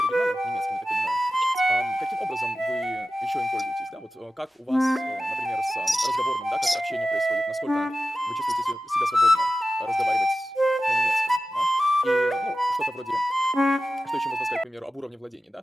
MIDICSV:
0, 0, Header, 1, 2, 480
1, 0, Start_track
1, 0, Tempo, 489796
1, 108, Time_signature, 6, 3, 24, 8
1, 2023, Tempo, 524017
1, 4903, Tempo, 493421
1, 7783, Tempo, 479233
1, 10663, Tempo, 501253
1, 14101, End_track
2, 0, Start_track
2, 0, Title_t, "Flute"
2, 0, Program_c, 0, 73
2, 0, Note_on_c, 0, 86, 76
2, 100, Note_off_c, 0, 86, 0
2, 106, Note_on_c, 0, 71, 78
2, 345, Note_off_c, 0, 71, 0
2, 357, Note_on_c, 0, 79, 58
2, 814, Note_off_c, 0, 79, 0
2, 828, Note_on_c, 0, 81, 79
2, 1050, Note_on_c, 0, 83, 69
2, 1065, Note_off_c, 0, 81, 0
2, 1290, Note_off_c, 0, 83, 0
2, 1295, Note_on_c, 0, 84, 77
2, 1529, Note_off_c, 0, 84, 0
2, 1533, Note_on_c, 0, 78, 75
2, 1769, Note_on_c, 0, 79, 61
2, 1783, Note_off_c, 0, 78, 0
2, 2246, Note_on_c, 0, 81, 67
2, 2259, Note_off_c, 0, 79, 0
2, 2484, Note_off_c, 0, 81, 0
2, 2490, Note_on_c, 0, 76, 60
2, 2721, Note_on_c, 0, 78, 51
2, 2735, Note_off_c, 0, 76, 0
2, 2964, Note_off_c, 0, 78, 0
2, 2969, Note_on_c, 0, 79, 61
2, 3686, Note_off_c, 0, 79, 0
2, 4430, Note_on_c, 0, 60, 62
2, 4678, Note_on_c, 0, 77, 58
2, 4692, Note_off_c, 0, 60, 0
2, 4891, Note_on_c, 0, 81, 60
2, 4905, Note_off_c, 0, 77, 0
2, 5140, Note_on_c, 0, 79, 68
2, 5155, Note_off_c, 0, 81, 0
2, 5388, Note_on_c, 0, 81, 59
2, 5403, Note_off_c, 0, 79, 0
2, 5613, Note_on_c, 0, 83, 64
2, 5628, Note_off_c, 0, 81, 0
2, 5845, Note_on_c, 0, 84, 65
2, 5859, Note_off_c, 0, 83, 0
2, 6085, Note_off_c, 0, 84, 0
2, 6091, Note_on_c, 0, 79, 62
2, 6313, Note_on_c, 0, 77, 54
2, 6328, Note_off_c, 0, 79, 0
2, 6561, Note_on_c, 0, 76, 66
2, 6575, Note_off_c, 0, 77, 0
2, 7285, Note_off_c, 0, 76, 0
2, 7291, Note_on_c, 0, 62, 68
2, 7529, Note_off_c, 0, 62, 0
2, 7535, Note_on_c, 0, 81, 64
2, 7772, Note_on_c, 0, 84, 72
2, 7786, Note_off_c, 0, 81, 0
2, 8019, Note_on_c, 0, 83, 76
2, 8034, Note_off_c, 0, 84, 0
2, 8255, Note_off_c, 0, 83, 0
2, 8261, Note_on_c, 0, 84, 70
2, 8321, Note_off_c, 0, 84, 0
2, 8514, Note_on_c, 0, 86, 73
2, 8739, Note_off_c, 0, 86, 0
2, 8745, Note_on_c, 0, 88, 84
2, 8980, Note_off_c, 0, 88, 0
2, 8986, Note_on_c, 0, 83, 69
2, 9233, Note_on_c, 0, 81, 63
2, 9248, Note_off_c, 0, 83, 0
2, 9463, Note_off_c, 0, 81, 0
2, 9469, Note_on_c, 0, 79, 90
2, 9936, Note_off_c, 0, 79, 0
2, 10183, Note_on_c, 0, 72, 82
2, 10417, Note_off_c, 0, 72, 0
2, 10427, Note_on_c, 0, 81, 88
2, 10891, Note_off_c, 0, 81, 0
2, 10898, Note_on_c, 0, 83, 85
2, 10955, Note_off_c, 0, 83, 0
2, 11127, Note_on_c, 0, 84, 76
2, 11381, Note_on_c, 0, 86, 83
2, 11395, Note_off_c, 0, 84, 0
2, 11622, Note_off_c, 0, 86, 0
2, 11627, Note_on_c, 0, 71, 88
2, 11880, Note_on_c, 0, 79, 71
2, 11894, Note_off_c, 0, 71, 0
2, 12110, Note_off_c, 0, 79, 0
2, 12115, Note_on_c, 0, 83, 81
2, 12341, Note_off_c, 0, 83, 0
2, 12347, Note_on_c, 0, 81, 79
2, 12405, Note_off_c, 0, 81, 0
2, 12599, Note_on_c, 0, 83, 79
2, 12835, Note_on_c, 0, 84, 80
2, 12849, Note_off_c, 0, 83, 0
2, 13063, Note_off_c, 0, 84, 0
2, 13070, Note_on_c, 0, 61, 83
2, 13294, Note_off_c, 0, 61, 0
2, 13307, Note_on_c, 0, 79, 64
2, 13534, Note_off_c, 0, 79, 0
2, 13552, Note_on_c, 0, 82, 69
2, 13788, Note_on_c, 0, 81, 70
2, 13802, Note_off_c, 0, 82, 0
2, 14024, Note_on_c, 0, 76, 59
2, 14038, Note_off_c, 0, 81, 0
2, 14101, Note_off_c, 0, 76, 0
2, 14101, End_track
0, 0, End_of_file